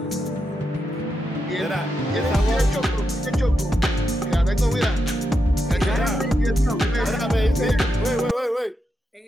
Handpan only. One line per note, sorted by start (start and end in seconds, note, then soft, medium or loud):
0.11 0.19 A3 medium
0.36 0.48 G3 medium
0.61 0.73 D3 medium
0.74 0.84 E3 loud
0.99 1.09 A3 medium
1.11 1.23 E3 medium
1.35 1.43 D4 medium
1.49 1.59 D4 medium
1.60 1.68 G3 medium
1.74 1.84 D3 medium
1.99 2.09 C4 loud
2.09 2.22 D4 medium
2.34 2.47 G3 medium
2.59 2.72 D3 loud
2.73 2.83 F3 loud
2.97 3.08 A#3 medium
3.09 3.21 F3 medium
3.33 3.41 D4 medium
3.47 3.57 D4 medium
3.58 3.71 D3 medium
3.72 3.82 F3 loud
4.08 4.16 A#3 medium
4.33 4.45 G3 medium
4.57 4.70 D3 loud
4.71 4.81 F3 loud
4.96 5.06 A#3 medium
5.08 5.20 F3 medium
5.32 5.39 D4 medium
5.46 5.56 D4 medium
5.57 5.69 D3 loud
5.71 5.81 F3 loud
6.07 6.14 A#3 medium
6.32 6.44 G3 medium
6.56 6.69 D3 loud
6.70 6.80 F3 loud
6.95 7.05 A#3 medium
7.06 7.18 F3 medium
7.31 7.38 D4 medium
7.44 7.54 D4 medium
7.55 7.68 D3 loud
7.70 7.79 F3 loud
8.05 8.12 A#3 medium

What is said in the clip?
en esa guagua con Big G. Bien, Mira, tiene, esa guagua- shotgun, tiene shotgun, que la tengo, mira. En